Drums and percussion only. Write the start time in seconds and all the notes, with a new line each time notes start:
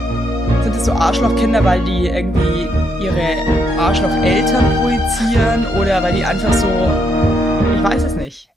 0.47 taiko
0.85 taiko low
1.60 taiko
1.98 taiko low
2.35 taiko
2.73 taiko low
3.47 taiko
3.86 taiko low
4.60 taiko
4.98 taiko low
5.35 taiko
5.74 taiko low
6.48 taiko
6.86 taiko low
7.23 taiko low-mid
7.60 taiko high
7.98 taiko low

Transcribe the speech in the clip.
sind es so Arschlochkinder, weil die irgendwie ihre Arschlocheltern projizieren oder weil die einfach so, ich weiß es nicht.